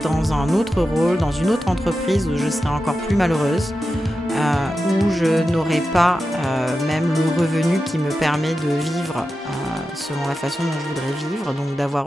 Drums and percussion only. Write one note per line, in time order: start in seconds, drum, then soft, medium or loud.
0.01 open hi-hat loud
0.13 kick medium
0.25 kick loud
0.48 open hi-hat loud
0.72 kick loud
0.96 open hi-hat loud
1.20 kick loud
1.44 open hi-hat loud
1.68 kick loud
1.91 open hi-hat loud
2.15 kick loud
2.39 open hi-hat loud
2.63 kick loud
2.87 open hi-hat loud
3.10 kick loud
3.34 open hi-hat loud
3.58 kick loud
3.82 open hi-hat loud
3.94 kick medium
4.06 kick loud
4.29 open hi-hat loud
4.53 kick loud
4.53 closed hi-hat medium
4.53 shaker soft
4.65 closed hi-hat soft
4.77 open hi-hat loud
4.77 shaker medium
4.89 closed hi-hat soft
4.89 shaker soft
5.01 kick loud
5.01 closed hi-hat medium
5.01 shaker soft
5.13 closed hi-hat soft
5.25 open hi-hat loud
5.25 shaker medium
5.37 closed hi-hat soft
5.37 shaker soft
5.48 kick loud
5.48 closed hi-hat medium
5.48 shaker soft
5.72 open hi-hat loud
5.72 shaker medium
5.84 closed hi-hat soft
5.84 shaker soft
5.96 kick loud
5.96 closed hi-hat medium
5.96 shaker soft
6.08 closed hi-hat soft
6.20 open hi-hat loud
6.20 shaker medium
6.32 closed hi-hat soft
6.32 shaker soft
6.44 kick loud
6.44 closed hi-hat medium
6.44 shaker soft
6.56 closed hi-hat soft
6.67 open hi-hat loud
6.67 shaker medium
6.80 closed hi-hat medium
6.80 shaker soft
6.91 kick loud
6.91 closed hi-hat medium
6.91 shaker soft
7.03 closed hi-hat soft
7.15 open hi-hat loud
7.15 shaker medium
7.27 closed hi-hat medium
7.27 shaker soft
7.39 kick loud
7.39 closed hi-hat medium
7.39 shaker soft
7.63 open hi-hat loud
7.63 shaker medium
7.75 closed hi-hat medium
7.75 shaker soft
7.87 kick loud
7.87 closed hi-hat medium
7.87 shaker soft
7.99 closed hi-hat soft
8.10 open hi-hat loud
8.10 shaker medium
8.23 closed hi-hat medium
8.23 shaker soft
8.34 kick loud
8.34 closed hi-hat medium
8.34 shaker soft
8.46 closed hi-hat soft
8.58 kick loud
8.58 open hi-hat loud
8.58 shaker medium
8.70 closed hi-hat medium
8.70 shaker soft
8.82 kick loud
8.82 closed hi-hat medium
8.82 shaker soft
8.94 closed hi-hat soft
9.06 kick loud
9.06 open hi-hat medium
9.06 shaker medium
9.18 closed hi-hat medium
9.18 shaker soft
9.29 kick loud
9.29 closed hi-hat medium
9.29 shaker soft
9.53 kick loud
9.53 open hi-hat loud
9.53 shaker medium
9.65 closed hi-hat medium
9.65 shaker soft
9.77 kick loud
9.77 closed hi-hat medium
9.77 shaker soft
9.89 closed hi-hat soft
10.01 kick loud
10.01 open hi-hat loud
10.01 shaker medium
10.13 closed hi-hat medium
10.13 shaker soft
10.25 kick loud
10.25 closed hi-hat medium
10.25 shaker soft
10.37 kick medium
10.37 closed hi-hat soft
10.37 shaker soft
10.48 kick loud
10.48 open hi-hat loud
10.48 shaker medium
10.61 kick loud
10.61 closed hi-hat medium
10.61 shaker soft
10.72 kick loud
10.72 closed hi-hat medium
10.72 shaker soft
10.84 kick medium
10.84 closed hi-hat soft
10.96 kick loud
10.96 open hi-hat loud
10.96 shaker medium
11.08 kick medium
11.08 closed hi-hat medium
11.08 shaker soft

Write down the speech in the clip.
dans un autre rôle, dans une autre entreprise où je serais encore plus malheureuse, euh, où je n'aurais pas euh, même le revenu qui me permet de vivre euh, selon la façon dont je voudrais vivre, donc d'avoir